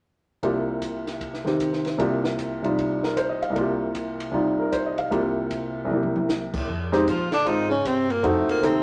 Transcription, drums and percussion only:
0.43 kick, ride
0.82 kick, hi-hat pedal, ride
1.07 snare, ride
1.21 kick, ride
1.34 snare
1.46 snare
1.60 kick, hi-hat pedal, ride
1.73 snare
1.85 snare, ride
1.99 kick, ride
2.24 snare
2.38 kick, hi-hat pedal, ride
2.64 ride
2.78 kick, ride
3.03 snare
3.17 kick, hi-hat pedal, ride
3.43 ride
3.56 kick, ride
3.95 kick, hi-hat pedal, ride
4.20 ride
4.34 kick
4.72 kick, hi-hat pedal, ride
4.98 ride
5.12 kick, ride
5.51 kick, hi-hat pedal, ride
5.90 high tom
6.03 high tom
6.16 high tom
6.29 snare, hi-hat pedal
6.54 kick, crash
6.68 kick
6.93 snare
7.07 kick, hi-hat pedal, ride
7.32 snare, ride
7.46 kick, ride
7.85 kick, hi-hat pedal, ride
8.10 ride
8.24 kick, ride
8.49 ride
8.63 kick, hi-hat pedal, ride

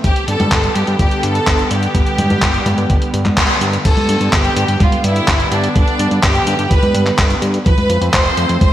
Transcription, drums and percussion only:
0.04 kick, closed hi-hat
0.16 closed hi-hat
0.28 closed hi-hat
0.40 closed hi-hat, high conga
0.52 kick, clap, closed hi-hat
0.64 closed hi-hat
0.75 closed hi-hat
0.87 closed hi-hat
0.99 kick, closed hi-hat
1.11 closed hi-hat
1.23 closed hi-hat
1.35 closed hi-hat
1.47 kick, clap, closed hi-hat
1.59 closed hi-hat
1.71 closed hi-hat
1.83 closed hi-hat
1.95 kick, closed hi-hat
2.06 closed hi-hat
2.18 closed hi-hat, high conga
2.30 closed hi-hat, high conga
2.42 kick, clap, closed hi-hat
2.54 closed hi-hat
2.66 closed hi-hat, high conga
2.78 closed hi-hat
2.90 kick, closed hi-hat
3.02 closed hi-hat
3.14 closed hi-hat
3.26 clap, closed hi-hat, high conga
3.37 kick, clap, closed hi-hat
3.49 closed hi-hat
3.61 closed hi-hat
3.73 closed hi-hat
3.85 kick, closed hi-hat, crash
3.97 closed hi-hat, high conga
4.09 closed hi-hat
4.21 closed hi-hat
4.33 kick, clap, closed hi-hat
4.45 closed hi-hat
4.57 closed hi-hat
4.68 closed hi-hat
4.80 kick, closed hi-hat, high conga
4.92 closed hi-hat
5.04 closed hi-hat
5.16 closed hi-hat
5.28 kick, clap, closed hi-hat
5.40 closed hi-hat
5.52 closed hi-hat
5.64 closed hi-hat
5.76 kick, closed hi-hat
5.88 closed hi-hat
5.99 closed hi-hat
6.11 closed hi-hat
6.23 kick, clap, closed hi-hat
6.35 closed hi-hat
6.47 closed hi-hat
6.59 closed hi-hat
6.71 kick, closed hi-hat
6.83 closed hi-hat, high conga
6.95 closed hi-hat
7.06 clap, closed hi-hat
7.18 kick, clap, closed hi-hat
7.30 closed hi-hat
7.42 closed hi-hat
7.54 closed hi-hat
7.66 kick, closed hi-hat
7.78 closed hi-hat, high conga
7.90 closed hi-hat
8.02 closed hi-hat
8.14 kick, clap, closed hi-hat
8.26 closed hi-hat
8.37 closed hi-hat
8.49 closed hi-hat
8.61 kick, closed hi-hat, high conga

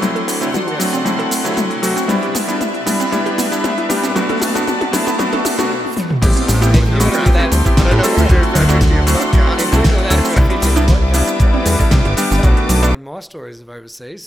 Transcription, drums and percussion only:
0.02 closed hi-hat, mid tom, cabasa
0.16 closed hi-hat
0.28 open hi-hat, cabasa
0.42 closed hi-hat, cabasa
0.54 closed hi-hat, mid tom, cabasa
0.68 closed hi-hat
0.80 open hi-hat, cabasa
0.94 closed hi-hat, cabasa
1.06 closed hi-hat, mid tom, cabasa
1.19 closed hi-hat
1.31 open hi-hat, cabasa
1.45 closed hi-hat, cabasa
1.57 closed hi-hat, mid tom, cabasa
1.71 closed hi-hat
1.83 open hi-hat, cabasa
1.97 closed hi-hat, cabasa
2.09 closed hi-hat, mid tom, cabasa
2.23 closed hi-hat
2.35 open hi-hat, mid tom, cabasa
2.49 closed hi-hat, cabasa
2.61 closed hi-hat, mid tom, cabasa
2.74 closed hi-hat
2.87 open hi-hat, mid tom, cabasa
3.00 closed hi-hat, cabasa
3.12 closed hi-hat, mid tom, cabasa
3.26 closed hi-hat
3.38 open hi-hat, mid tom, cabasa
3.52 closed hi-hat, cabasa
3.64 closed hi-hat, mid tom, cabasa
3.78 closed hi-hat
3.90 open hi-hat, mid tom, cabasa
4.04 closed hi-hat, cabasa
4.16 closed hi-hat, mid tom, cabasa
4.29 closed hi-hat, mid tom
4.42 open hi-hat, mid tom, cabasa
4.55 closed hi-hat, mid tom, cabasa
4.67 closed hi-hat, mid tom, cabasa
4.81 closed hi-hat, mid tom
4.93 open hi-hat, mid tom, cabasa
5.07 closed hi-hat, mid tom, cabasa
5.19 closed hi-hat, mid tom, cabasa
5.33 closed hi-hat, mid tom
5.45 open hi-hat, mid tom, cabasa
5.59 closed hi-hat, mid tom, cabasa
5.85 high tom
5.97 mid tom
6.10 mid tom
6.22 kick, closed hi-hat, crash, cabasa
6.36 closed hi-hat
6.48 open hi-hat, cabasa
6.62 closed hi-hat, cabasa
6.74 kick, snare, closed hi-hat, cabasa
7.00 open hi-hat, cabasa
7.14 closed hi-hat, cabasa
7.26 kick, closed hi-hat, cabasa
7.52 open hi-hat, cabasa
7.65 kick, cabasa
7.77 kick, snare, closed hi-hat, cabasa
7.91 closed hi-hat
8.03 open hi-hat, cabasa
8.18 cabasa
8.29 kick, closed hi-hat, cabasa
8.43 closed hi-hat
8.55 open hi-hat, cabasa
8.69 closed hi-hat, cabasa
8.81 kick, snare, closed hi-hat, cabasa
9.07 open hi-hat, cabasa
9.21 closed hi-hat, cabasa
9.33 kick, closed hi-hat, cabasa
9.59 open hi-hat, cabasa
9.73 cabasa
9.84 kick, snare, closed hi-hat, cabasa
9.98 closed hi-hat
10.10 open hi-hat, cabasa
10.25 cabasa
10.36 kick, closed hi-hat, cabasa
10.50 closed hi-hat
10.62 open hi-hat, cabasa
10.76 closed hi-hat, cabasa
10.88 kick, snare, closed hi-hat, cabasa
11.14 open hi-hat, cabasa
11.27 closed hi-hat, cabasa
11.40 kick, closed hi-hat, cabasa
11.66 open hi-hat, cabasa
11.79 kick, cabasa
11.91 kick, snare, closed hi-hat, cabasa
12.05 closed hi-hat
12.17 open hi-hat, cabasa
12.32 cabasa
12.43 kick, closed hi-hat, cabasa
12.57 closed hi-hat
12.69 open hi-hat, cabasa
12.83 closed hi-hat, cabasa

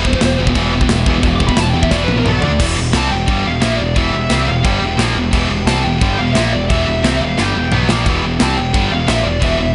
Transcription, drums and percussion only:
0.05 kick
0.13 kick
0.21 snare, china
0.47 kick
0.55 kick, china
0.81 kick
0.89 snare, china
1.06 kick
1.23 kick, china
1.40 kick
1.49 kick
1.57 snare, china
1.83 kick
1.91 kick, snare
2.08 high tom
2.26 mid tom
2.42 floor tom
2.60 kick, crash
2.93 snare, crash
3.28 kick, crash
3.62 snare, crash
3.96 kick, crash
4.30 snare, crash
4.65 kick, crash
4.99 snare, crash
5.33 kick, crash
5.67 snare, crash
6.01 kick, crash
6.35 snare, crash
6.70 kick, crash
7.04 snare, crash
7.38 snare
7.72 mid tom
7.89 snare
8.06 kick, crash
8.40 snare, crash
8.74 kick, crash
9.08 snare, crash
9.42 kick, crash

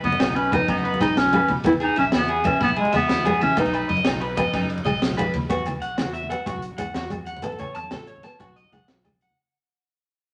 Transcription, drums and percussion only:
0.04 ride, low conga
0.12 muted conga, high conga
0.20 snare, ride, low agogo
0.29 low conga
0.36 ride, low conga
0.52 kick, ride, muted conga, high conga, low conga, low agogo
0.68 kick, ride, low agogo
0.78 low conga
0.85 ride
0.94 muted conga, high conga
1.01 kick, snare, ride, low conga, low agogo
1.17 snare, ride
1.26 low conga
1.33 ride, muted conga, high conga, low agogo
1.48 ride, low conga
1.64 kick, ride, muted conga, low agogo
1.73 high conga, low conga
1.80 ride, low agogo
1.96 ride, low conga
2.05 high conga
2.12 snare, ride, low agogo
2.20 low conga
2.28 ride, low conga
2.44 kick, ride, muted conga, high conga, low conga, low agogo
2.61 kick, ride, low agogo
2.69 low conga
2.76 ride
2.85 muted conga
2.93 snare, ride, low conga, low agogo
3.09 snare, ride
3.18 low conga
3.25 ride, muted conga, high conga, low agogo
3.41 ride, low conga
3.57 kick, ride, muted conga, low agogo
3.66 high conga, low conga
3.74 ride, low agogo
3.89 ride, low conga
3.97 muted conga, high conga
4.05 snare, ride, low agogo
4.13 low conga
4.21 ride
4.37 kick, ride, muted conga, high conga, low conga, low agogo
4.53 kick, ride, low agogo
4.62 low conga
4.70 ride
4.78 muted conga, high conga
4.85 kick, ride, low conga, low agogo
5.02 snare, ride
5.10 low conga
5.18 ride, muted conga, high conga, low agogo
5.34 ride, low conga
5.50 kick, closed hi-hat, muted conga, low agogo
5.59 high conga, low conga
5.66 closed hi-hat, low conga, low agogo
5.76 low conga
5.82 closed hi-hat
5.98 snare, closed hi-hat, muted conga, low conga, low agogo
6.14 closed hi-hat
6.23 low conga
6.30 closed hi-hat, high conga, low agogo
6.46 kick, closed hi-hat, muted conga, low conga, low agogo
6.56 low conga
6.62 closed hi-hat, low conga
6.71 high conga
6.78 kick, closed hi-hat, low conga, low agogo
6.88 low conga
6.94 snare, closed hi-hat, muted conga
7.05 low conga
7.10 kick, closed hi-hat, high conga, low agogo
7.26 closed hi-hat
7.37 low conga
7.42 kick, closed hi-hat, muted conga, low agogo
7.52 high conga, low conga
7.58 closed hi-hat, low conga, low agogo
7.68 low conga
7.75 closed hi-hat
7.84 high conga
7.91 snare, closed hi-hat, muted conga, low conga, low agogo
8.07 closed hi-hat
8.16 low conga
8.23 snare, closed hi-hat, high conga, low agogo
8.40 kick, closed hi-hat, muted conga, low conga, low agogo
8.48 low conga
8.56 closed hi-hat, low conga
8.64 high conga
8.72 closed hi-hat, low conga, low agogo
8.81 low conga
8.88 snare, closed hi-hat, muted conga
8.97 low conga
9.05 closed hi-hat, high conga, low conga, low agogo
9.21 closed hi-hat
9.30 low conga

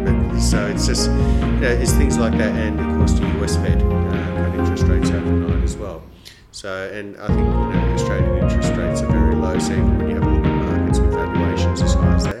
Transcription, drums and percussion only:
0.07 kick, closed hi-hat
0.30 closed hi-hat
0.41 closed hi-hat
0.52 snare, closed hi-hat
0.75 closed hi-hat
0.86 closed hi-hat
0.97 closed hi-hat
1.20 kick, closed hi-hat
1.31 closed hi-hat
1.42 snare, clap, closed hi-hat
1.65 closed hi-hat
1.76 closed hi-hat
1.87 kick, closed hi-hat
2.10 closed hi-hat
2.21 closed hi-hat
2.33 snare, closed hi-hat
2.55 closed hi-hat
2.67 closed hi-hat
2.78 closed hi-hat
3.00 kick, closed hi-hat
3.12 closed hi-hat
3.23 snare, clap, closed hi-hat
3.46 closed hi-hat
3.57 closed hi-hat
3.68 kick, closed hi-hat
3.90 closed hi-hat
4.02 closed hi-hat
4.13 snare, closed hi-hat
4.36 closed hi-hat
4.47 closed hi-hat
4.58 closed hi-hat
4.81 kick, closed hi-hat
4.92 closed hi-hat
5.03 snare, clap, closed hi-hat
5.26 closed hi-hat
5.37 closed hi-hat
5.49 kick, snare
7.29 kick, closed hi-hat, crash
7.51 closed hi-hat
7.63 closed hi-hat
7.74 snare, closed hi-hat
7.97 closed hi-hat
8.08 closed hi-hat
8.19 kick, closed hi-hat
8.42 kick, closed hi-hat
8.53 closed hi-hat
8.64 snare, clap, closed hi-hat
8.87 closed hi-hat
8.98 closed hi-hat
9.09 kick, closed hi-hat
9.32 closed hi-hat
9.43 closed hi-hat
9.55 snare, closed hi-hat
9.77 kick, closed hi-hat
9.88 closed hi-hat
10.00 closed hi-hat
10.22 kick, closed hi-hat
10.34 closed hi-hat
10.45 snare, clap, closed hi-hat
10.68 closed hi-hat
10.79 closed hi-hat
10.90 kick, closed hi-hat
11.12 closed hi-hat
11.24 closed hi-hat
11.35 snare, closed hi-hat
11.57 closed hi-hat
11.69 closed hi-hat
11.80 kick, closed hi-hat
12.03 kick, closed hi-hat
12.14 closed hi-hat
12.25 snare, clap, closed hi-hat

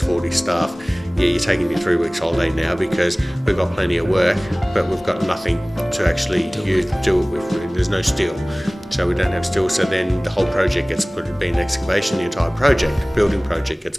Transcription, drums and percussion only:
0.02 kick, closed hi-hat
0.18 closed hi-hat
0.31 closed hi-hat, muted conga
0.47 closed hi-hat
0.60 snare, high conga
0.75 snare, closed hi-hat
0.88 kick, closed hi-hat
1.05 closed hi-hat
1.17 kick, closed hi-hat, muted conga
1.35 closed hi-hat
1.46 closed hi-hat
1.61 closed hi-hat
1.75 snare, high conga
1.91 closed hi-hat, high conga
2.03 closed hi-hat, high conga
2.20 closed hi-hat
2.33 closed hi-hat, muted conga
2.50 closed hi-hat
2.63 closed hi-hat, muted conga
2.78 closed hi-hat
2.90 snare, high conga
3.06 closed hi-hat
3.19 kick, closed hi-hat, low conga
3.36 closed hi-hat
3.47 kick, closed hi-hat, muted conga, low conga
3.65 closed hi-hat
3.78 closed hi-hat
3.93 closed hi-hat
4.05 high conga
4.22 high conga
4.34 snare, high conga
4.51 snare
4.63 kick, crash
4.92 closed hi-hat, muted conga
5.20 snare, closed hi-hat, high conga
5.48 kick, closed hi-hat
5.77 closed hi-hat, muted conga
6.06 kick, closed hi-hat
6.34 snare, closed hi-hat, high conga
6.51 high conga
6.63 open hi-hat, high conga
6.92 kick, closed hi-hat
7.22 closed hi-hat, muted conga
7.50 snare, closed hi-hat, high conga
7.68 snare
7.79 kick, closed hi-hat
8.07 kick, closed hi-hat, muted conga, low conga
8.36 closed hi-hat, low conga
8.65 snare, closed hi-hat, high conga
8.81 high conga
8.94 snare, closed hi-hat, high conga
9.23 kick, closed hi-hat
9.52 closed hi-hat, muted conga
9.81 snare, closed hi-hat, high conga
9.99 snare
10.10 kick, closed hi-hat
10.38 closed hi-hat, muted conga
10.68 kick, closed hi-hat
10.96 snare, closed hi-hat, high conga
11.11 high conga
11.24 closed hi-hat, high conga
11.53 kick, closed hi-hat, muted conga
11.83 closed hi-hat, muted conga
12.11 snare, closed hi-hat, high conga
12.40 kick, closed hi-hat
12.68 kick, closed hi-hat, muted conga, low conga
12.97 kick, closed hi-hat, low conga
13.26 snare, closed hi-hat, high conga
13.41 high conga
13.55 closed hi-hat

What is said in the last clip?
forty staff, "Yeah, you're taking your three weeks holiday now because we've got plenty of work, but we've got nothing to actually Do it use, with. do it with. There's no steel." So we don't have steel. So then the whole project gets put, being excavation, the entire project, building project gets